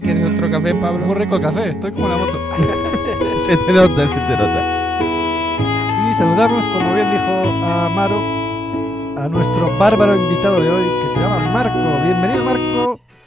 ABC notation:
X:1
M:3/4
L:1/8
Q:1/4=99
K:E
V:1 name="Violin"
z6 | B c3 B2 | G F3 E2 | G A2 G F2 |
E4- E z | B c3 B2 | G F3 D2 |]
V:2 name="Felt piano"
F,,2 [A,CG]2 [A,CG]2 | E,,2 [B,EG]2 [B,EG]2 | E,,2 [B,EG]2 [B,EG]2 | A,,,2 [A,CE]2 [CEA]2 |
A,,,2 [CEA]2 [CEA]2 | B,,,2 [B,DF]2 [B,DF]2 | B,,,2 [B,DF]2 [B,DF]2 |]
V:3 name="Cello" clef=bass
G,2 F,3 z | z6 | z6 | z6 |
z6 | z6 | z6 |]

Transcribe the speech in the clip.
¿Quieres otro café, Pablo? Muy rico el café, estoy como en la moto. se te nota, se te nota. Y saludamos, como bien dijo Amaro, a nuestro bárbaro invitado de hoy, que se llama Marco. Bienvenido, Marco.